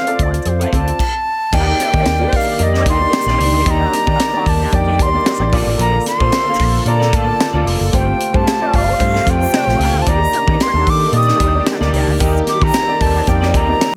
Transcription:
Already playing: C4 F4 A4 C5 D5 F5
0.06 C4 F4 A4 D5, muted clean electric guitar stroke, closed hi-hat
0.19 D2 D5, kick, closed hi-hat
0.33 muted clean electric guitar stroke, closed hi-hat
0.41 D5
0.45 F2 C5, muted clean electric guitar stroke, closed hi-hat
0.60 C4 F4 A4, closed hi-hat
0.72 D2 C4 F4 A4 D5 A5, kick, closed hi-hat
0.87 muted clean electric guitar stroke, closed hi-hat
0.99 kick, crash
1.52 D#2 D#3 A#3 D4 D#4 G4 D5 G5, kick, crash
1.67 muted clean electric guitar stroke
1.79 muted clean electric guitar stroke, snare, closed hi-hat
1.93 D#3 A#3 D#4 G4 D5, kick
2.05 D#2, muted clean electric guitar stroke, snare, closed hi-hat
2.19 A#3 D#4 G4 D5, muted clean electric guitar stroke
2.32 F5, kick, open hi-hat
2.47 muted clean electric guitar stroke
2.59 F2 A#3 D#4 G4 D5, muted clean electric guitar stroke, closed hi-hat
2.63 D#5
2.73 D#4 G4 D5, snare
2.86 D#2 D#4 G4 D#5 C6, kick, closed hi-hat
3.00 A#3 D#4 G4 D5, muted clean electric guitar stroke
3.13 muted clean electric guitar stroke, snare, closed hi-hat
3.26 A#1 A#3 D#4 G4 D5, snare
3.39 C#2 D#4 G4 D5, open hi-hat
3.54 D2, muted clean electric guitar stroke
3.66 D#2 A#3 D#4 G4 D5 D#5, kick, closed hi-hat
3.70 A#5
3.81 muted clean electric guitar stroke
3.93 muted clean electric guitar stroke, snare, closed hi-hat
4.06 D#3 A#3 D#4 G4 D5, kick
4.19 muted clean electric guitar stroke, snare, closed hi-hat
4.33 A#3 D#4 G4 D5, muted clean electric guitar stroke
4.46 D#2 A5, kick, open hi-hat
4.60 muted clean electric guitar stroke
4.72 F2 A#3 D#4 G4 D5 G5, muted clean electric guitar stroke, kick, closed hi-hat
4.87 D#4 G4 D5
4.99 D#2 C6, muted clean electric guitar stroke, kick, closed hi-hat
5.13 A#3 D#4 G4 D5, muted clean electric guitar stroke
5.26 muted clean electric guitar stroke, snare, closed hi-hat
5.39 A1 A#3 D#4 G4 D5, muted clean electric guitar stroke
5.52 A#1 D3 A#3 F4 A4 D5, kick, open hi-hat
5.67 A1 F4 A4 D5
5.79 A#1 F4 A4 D5 A#5, closed hi-hat
5.94 muted clean electric guitar stroke
6.06 C6, muted clean electric guitar stroke, snare, closed hi-hat
6.20 A#2 A#3 F4 A4 C5 D5, kick
6.32 muted clean electric guitar stroke, snare, closed hi-hat
6.47 A#3 F4 A4 F5, muted clean electric guitar stroke
6.59 A#1, kick, open hi-hat
6.73 muted clean electric guitar stroke
6.85 A#2 A#3 F4 A4 D5 A#5, muted clean electric guitar stroke, closed hi-hat
7.00 F4 A4 D5, snare
7.12 A2 F4 A4 F5 A5, kick, closed hi-hat
7.26 A#3 F4 A4 D5, muted clean electric guitar stroke
7.39 muted clean electric guitar stroke, snare, closed hi-hat
7.53 D2 A#3 F4 A4 D5
7.65 F1 F4 A4 D5, open hi-hat
7.80 F#1, muted clean electric guitar stroke
7.92 G1 C3 A3 C4 F4 G4 C5 G5, kick, closed hi-hat
8.07 muted clean electric guitar stroke
8.19 muted clean electric guitar stroke, closed hi-hat
8.33 G2 A3 C4 F4 G4 A4 C5 A5, kick
8.46 muted clean electric guitar stroke, snare, closed hi-hat
8.60 A3 F4 G4 D5, muted clean electric guitar stroke
8.73 G1 F5, kick, open hi-hat
8.87 muted clean electric guitar stroke
8.99 G2 A3 F4 G4 C5, muted clean electric guitar stroke, kick, closed hi-hat
9.14 C4 F4 A4, snare
9.25 F2 C4 F4 A4, kick, closed hi-hat
9.30 G5
9.40 A3 F4 G4 C5, muted clean electric guitar stroke
9.52 muted clean electric guitar stroke, snare, closed hi-hat
9.67 A#1 A3 F4 G4 C5, muted clean electric guitar stroke, snare
9.78 C#2 C4 F4 A4, open hi-hat
9.93 D2 C4 F4 A4
10.02 D#4 A5
10.06 D#2 D#3 A#3 D4 D#4 G4 D5 A#5, kick, closed hi-hat
10.20 muted clean electric guitar stroke
10.33 muted clean electric guitar stroke, closed hi-hat
10.46 D#3 A#3 D#4 G4 D5, kick
10.59 C6, muted clean electric guitar stroke, snare, closed hi-hat
10.73 D#2 A#3 D#4 G4 A4, muted clean electric guitar stroke
10.87 D#3 D6, kick, open hi-hat
11.01 muted clean electric guitar stroke
11.12 A#2 A#3 D#4 G4 D5 D#6, muted clean electric guitar stroke, closed hi-hat
11.27 D#4 G4 D5, snare
11.39 D#2 D#4 G4 D#5, kick, closed hi-hat
11.54 A#3 D#4 G4 D5, muted clean electric guitar stroke
11.66 muted clean electric guitar stroke, snare, closed hi-hat
11.80 D2 A#3 D#4 G4 D5, snare
11.92 C#2 D#4 G4 D5, open hi-hat
12.07 D2, muted clean electric guitar stroke
12.19 D#2 A#3 C4 D#4 G4 A#4 D#5, kick, closed hi-hat
12.35 muted clean electric guitar stroke
12.46 D6, muted clean electric guitar stroke, snare, closed hi-hat
12.61 D#3 A#3 D#4 G4 A4 D5 A#5, kick
12.73 muted clean electric guitar stroke, snare, closed hi-hat
12.87 A#3 D#4 G4 D5, muted clean electric guitar stroke
13.00 D#2 A5, kick, open hi-hat
13.15 muted clean electric guitar stroke
13.27 F2 A#3 D#4 G4 D5 G5, muted clean electric guitar stroke, kick, closed hi-hat
13.41 D#4 G4 D5, snare
13.53 D#2 D#4 G4 D5 A#5, kick, closed hi-hat
13.68 A#3 D#4 G4 D5, muted clean electric guitar stroke
13.81 muted clean electric guitar stroke, snare, closed hi-hat

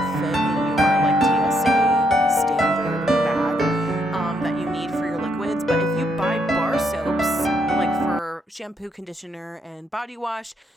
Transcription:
Already playing: F#1 B5
0.14 D3
0.34 A3 A5
0.56 D4
0.78 G1 G5
1.00 D3
1.21 A#3 A5
1.44 D4
1.66 A#3 G5
1.88 A#4
2.11 D5 F#5
2.37 A#4
2.59 G1 E5
2.85 E3
3.08 A#3 D5
3.35 D4
3.59 A1 A4
3.88 F#3
4.15 A3
4.40 D4
4.67 F#4
4.93 D4
5.18 A3
5.45 D4
5.68 A1 B4
5.96 E3
6.22 A3 C#5
6.49 C#4 E5
6.73 D2 D5
7.04 F#3 A3 D4
7.19 E5
7.38 F#3 A3 D4
7.45 G5
7.68 F#3 A3 D4 F#5
8.00 F#3 A3 D4

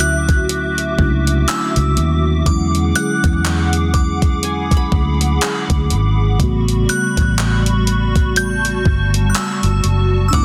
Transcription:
Already playing: D2 D3 F#3 A3 C#4 E4 F#4 E5 D6
0.00 F#6, closed hi-hat
0.29 kick, closed hi-hat
0.49 closed hi-hat
0.78 closed hi-hat
0.98 C#2 F#3 A3 C#4 D4 E4, kick
1.27 closed hi-hat
1.48 E6, clap, closed hi-hat
1.76 C#2, closed hi-hat
1.97 D#2, closed hi-hat
2.44 E2 D3 F#3 G#3 G#4 F#5 D6, kick, closed hi-hat
2.49 C#4 E4
2.75 closed hi-hat
2.95 F#5 F#6, closed hi-hat
3.24 E2, kick, closed hi-hat
3.45 clap, closed hi-hat
3.73 closed hi-hat
3.94 D6, kick, closed hi-hat
4.22 kick, closed hi-hat
4.43 G#5 B5, closed hi-hat
4.71 kick, closed hi-hat
4.77 B5
4.92 D2, kick
5.21 closed hi-hat
5.41 clap, closed hi-hat
5.70 D2, kick, closed hi-hat
5.90 G#1, closed hi-hat
6.37 A1 C#3 G3 A3 F#4 B5 C#6, kick, closed hi-hat
6.42 B3 F#4
6.68 closed hi-hat
6.89 F#6, closed hi-hat
7.17 A1, kick, closed hi-hat
7.38 clap, closed hi-hat
7.66 closed hi-hat
7.87 closed hi-hat
8.16 kick, closed hi-hat
8.36 A5 G6, closed hi-hat
8.65 closed hi-hat
8.85 G1, kick
9.14 closed hi-hat
9.30 F#6
9.35 E6, clap, closed hi-hat
9.63 G1, closed hi-hat
9.84 F#1, closed hi-hat
10.28 G3 D4 E6
10.33 G1 G3 A3 B3 E4 F#5 B5 D6, kick, closed hi-hat

